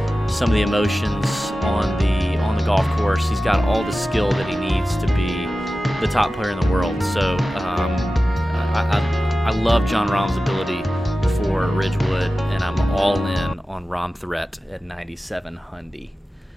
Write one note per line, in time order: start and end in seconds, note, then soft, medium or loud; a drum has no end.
0.00 0.30 G#1 medium
0.00 0.40 B2 medium
0.00 0.39 F#3 medium
0.00 0.10 A#3 medium
0.00 0.28 B3 medium
0.00 0.40 D#4 medium
0.00 0.28 F#4 medium
0.00 0.45 G#4 medium
0.00 0.39 A#4 medium
0.00 0.29 C#5 loud
0.00 1.59 A#5 medium
0.08 0.85 C#4 loud
0.08 closed hi-hat medium
0.28 0.43 D#2 medium
0.28 closed hi-hat soft
0.28 tambourine medium
0.45 0.63 F#1 medium
0.45 1.54 G#3 medium
0.45 1.54 A#3 medium
0.45 1.55 C#4 medium
0.45 1.56 D#4 medium
0.45 5.04 C#5 medium
0.45 1.61 D#6 medium
0.45 kick loud
0.45 closed hi-hat loud
0.45 tambourine soft
0.66 0.95 D#4 loud
0.66 0.95 F#4 loud
0.66 0.95 A#4 loud
0.66 closed hi-hat soft
0.66 tambourine soft
0.85 1.01 F#2 medium
0.85 2.02 C#4 loud
0.85 closed hi-hat medium
1.05 1.20 F#1 medium
1.05 closed hi-hat soft
1.05 tambourine medium
1.22 muted clean electric guitar stroke soft
1.22 snare loud
1.22 closed hi-hat loud
1.22 tambourine soft
1.43 1.61 D#4 medium
1.43 1.61 F#4 medium
1.43 1.62 A#4 loud
1.43 closed hi-hat soft
1.43 tambourine soft
1.61 1.78 D#2 medium
1.61 3.46 F#3 medium
1.61 3.47 A#3 medium
1.61 3.47 C#4 medium
1.61 2.24 F4 medium
1.61 2.24 F#4 medium
1.61 2.25 C#5 loud
1.61 5.05 F5 medium
1.61 3.48 F5 loud
1.61 5.05 D#6 medium
1.61 closed hi-hat medium
1.82 2.13 A#1 medium
1.82 closed hi-hat soft
1.82 tambourine medium
2.00 2.51 D#4 loud
2.00 kick loud
2.00 closed hi-hat medium
2.00 tambourine soft
2.20 2.35 D#2 medium
2.20 closed hi-hat soft
2.20 tambourine soft
2.38 3.36 D#2 medium
2.38 2.68 F4 loud
2.38 2.68 F#4 loud
2.38 2.69 C#5 loud
2.59 closed hi-hat soft
2.59 tambourine medium
2.77 3.56 F#4 loud
2.77 snare loud
2.77 closed hi-hat medium
2.77 tambourine soft
2.97 3.36 F4 medium
2.97 3.36 F#4 medium
2.97 3.36 C#5 loud
2.97 closed hi-hat soft
2.97 tambourine soft
3.16 closed hi-hat medium
3.36 3.50 A#1 loud
3.36 closed hi-hat soft
3.36 tambourine medium
3.53 3.70 B1 medium
3.53 5.00 F3 medium
3.53 5.00 A#3 medium
3.53 5.01 C#4 medium
3.53 5.02 D#4 medium
3.53 3.94 F4 loud
3.53 7.73 A#5 medium
3.53 kick loud
3.53 closed hi-hat medium
3.53 tambourine soft
3.74 4.02 D#4 loud
3.74 4.03 F4 loud
3.74 4.03 A#4 loud
3.74 4.03 C#5 loud
3.74 closed hi-hat soft
3.74 tambourine soft
3.92 4.09 B2 medium
3.92 4.69 D#4 loud
3.92 closed hi-hat medium
4.13 4.28 B1 medium
4.13 closed hi-hat soft
4.13 tambourine medium
4.31 snare loud
4.31 closed hi-hat medium
4.31 tambourine soft
4.51 4.98 D#4 medium
4.51 4.99 F4 medium
4.51 4.99 A#4 medium
4.51 4.99 C#5 loud
4.51 closed hi-hat soft
4.51 tambourine soft
4.70 4.86 F#2 medium
4.70 5.06 F4 loud
4.70 kick medium
4.70 snare soft
4.70 closed hi-hat medium
4.90 5.21 G#1 medium
4.90 closed hi-hat soft
4.90 tambourine medium
5.06 6.54 F#3 medium
5.06 6.55 B3 medium
5.06 6.55 D#4 medium
5.06 6.60 G#4 medium
5.06 6.25 G#4 loud
5.06 kick loud
5.06 closed hi-hat medium
5.06 tambourine soft
5.28 closed hi-hat soft
5.28 tambourine soft
5.45 5.75 B3 loud
5.45 5.76 F#4 medium
5.45 5.76 A#4 loud
5.67 closed hi-hat soft
5.67 tambourine medium
5.85 snare loud
5.85 closed hi-hat medium
5.85 tambourine soft
6.04 6.20 F#1 medium
6.04 6.43 B3 medium
6.04 6.44 F#4 medium
6.04 6.44 B4 loud
6.04 closed hi-hat soft
6.04 tambourine soft
6.23 6.74 F#4 loud
6.23 closed hi-hat medium
6.44 closed hi-hat soft
6.44 tambourine medium
6.60 6.78 F#1 medium
6.60 7.69 G#3 medium
6.60 7.70 A#3 medium
6.60 7.70 C#4 medium
6.60 7.71 D#4 medium
6.60 11.19 C#5 medium
6.60 9.66 D#6 medium
6.60 kick loud
6.60 closed hi-hat medium
6.60 tambourine soft
6.82 7.10 D#4 loud
6.82 7.11 F#4 loud
6.82 7.11 A#4 loud
6.82 closed hi-hat soft
6.82 tambourine soft
7.00 7.17 F#2 medium
7.00 7.73 A#4 loud
7.00 closed hi-hat medium
7.21 7.35 F#1 medium
7.21 closed hi-hat soft
7.21 tambourine medium
7.38 muted clean electric guitar stroke soft
7.38 snare loud
7.38 closed hi-hat medium
7.38 tambourine soft
7.59 7.76 D#4 medium
7.59 7.76 F#4 medium
7.59 7.78 A#4 loud
7.59 closed hi-hat soft
7.59 tambourine soft
7.76 7.94 D#2 medium
7.76 9.62 F#3 medium
7.76 9.62 A#3 medium
7.76 9.63 C#4 medium
7.76 8.39 F4 medium
7.76 8.40 F#4 medium
7.76 8.40 C#5 loud
7.76 11.20 F5 medium
7.76 9.63 F5 loud
7.76 closed hi-hat medium
7.98 8.28 A#1 medium
7.98 closed hi-hat soft
7.98 tambourine medium
8.16 8.94 A#4 loud
8.16 kick loud
8.16 closed hi-hat medium
8.16 tambourine soft
8.36 8.51 D#2 medium
8.36 closed hi-hat soft
8.36 tambourine soft
8.53 9.52 D#2 medium
8.53 8.83 F4 loud
8.53 8.84 F#4 loud
8.53 8.84 C#5 loud
8.75 closed hi-hat soft
8.75 tambourine medium
8.93 9.69 G#4 loud
8.93 snare loud
8.93 closed hi-hat medium
8.93 tambourine soft
9.12 9.51 F4 medium
9.12 9.52 F#4 medium
9.12 9.52 C#5 loud
9.12 closed hi-hat soft
9.12 tambourine soft
9.31 closed hi-hat medium
9.52 9.66 A#1 loud
9.52 closed hi-hat soft
9.52 tambourine medium
9.68 9.86 B1 loud
9.68 11.15 F#3 medium
9.68 11.16 A#3 medium
9.68 11.16 C#4 medium
9.68 11.17 D#4 medium
9.68 10.09 F#4 loud
9.68 13.54 A#5 medium
9.68 11.22 D#6 medium
9.68 kick loud
9.68 closed hi-hat medium
9.68 tambourine soft
9.89 10.18 D#4 loud
9.89 10.18 F4 loud
9.89 10.18 A#4 loud
9.89 10.19 C#5 loud
9.89 closed hi-hat soft
9.89 tambourine soft
10.08 10.24 B2 medium
10.08 10.48 F4 loud
10.08 closed hi-hat medium
10.28 10.43 B1 medium
10.28 closed hi-hat soft
10.28 tambourine medium
10.46 12.00 D#4 medium
10.46 muted clean electric guitar stroke soft
10.46 snare loud
10.46 closed hi-hat medium
10.46 tambourine soft
10.66 11.14 D#4 medium
10.66 11.14 F4 medium
10.66 11.15 A#4 medium
10.66 11.15 C#5 loud
10.66 closed hi-hat soft
10.66 tambourine soft
10.85 11.01 F#2 medium
10.85 snare soft
10.85 closed hi-hat medium
11.05 11.36 G#1 medium
11.05 closed hi-hat soft
11.05 tambourine medium
11.22 12.69 F#3 medium
11.22 12.70 B3 medium
11.22 12.71 D#4 medium
11.22 12.76 G#4 medium
11.22 12.70 A#4 medium
11.22 kick loud
11.22 closed hi-hat medium
11.22 tambourine soft
11.44 11.58 G#1 medium
11.44 closed hi-hat soft
11.44 tambourine soft
11.61 12.60 G#1 medium
11.61 11.91 B3 loud
11.61 11.91 F#4 loud
11.61 11.92 A#4 loud
11.82 closed hi-hat soft
11.82 tambourine medium
12.00 snare loud
12.00 closed hi-hat medium
12.00 tambourine soft
12.20 12.59 B3 medium
12.20 12.59 F#4 medium
12.20 12.60 A#4 loud
12.20 closed hi-hat soft
12.20 tambourine soft
12.38 13.11 C#4 medium
12.38 closed hi-hat medium
12.59 12.74 D#2 loud
12.59 closed hi-hat soft
12.59 tambourine medium
12.75 12.94 F#1 loud
12.75 13.54 G#3 medium
12.75 13.54 A#3 medium
12.75 13.54 C#4 medium
12.75 13.54 D#4 medium
12.75 13.54 C#5 medium
12.75 13.54 D#6 medium
12.75 kick loud
12.75 closed hi-hat medium
12.75 tambourine soft
12.97 13.25 D#4 loud
12.97 13.26 F#4 loud
12.97 13.26 A#4 loud
12.97 closed hi-hat soft
12.97 tambourine soft
13.15 13.32 F#2 medium
13.15 13.54 C#4 loud
13.15 closed hi-hat medium
13.36 13.50 F#1 medium
13.36 closed hi-hat soft
13.36 tambourine medium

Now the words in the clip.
some of the emotions on the on the golf course. He's got all the skill that he needs to be the top player in the world. So um, I, I, I love Jon Rahm's ability for Ridgewood, and I'm all in on Rahm Threat at 97 Hundy.